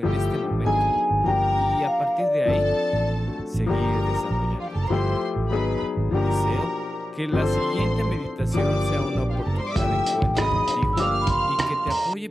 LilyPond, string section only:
\new Staff \with { instrumentName = "String section" } { \time 4/4 \key g \dorian \tempo 4 = 99 <g' g''>8 r8 <aes' aes''>8 r8 <bes' bes''>4. r8 | <a' a''>4. r8 <bes' bes''>4~ <bes' bes''>16. r32 <f' f''>32 <g' g''>32 <a' a''>32 <bes' bes''>32 | <c'' c'''>8 r8 <ces'' ces'''>8 r8 <bes' bes''>4. r8 | <c'' c'''>4. r8 <d'' d'''>4~ <d'' d'''>32 r32 <f' f''>32 <g' g''>32 <a' a''>32 <bes' bes''>32 <c'' c'''>32 <d'' d'''>32 |
<e'' e'''>8 r8 <ees'' ees'''>8 r8 <f'' f'''>4. r8 | }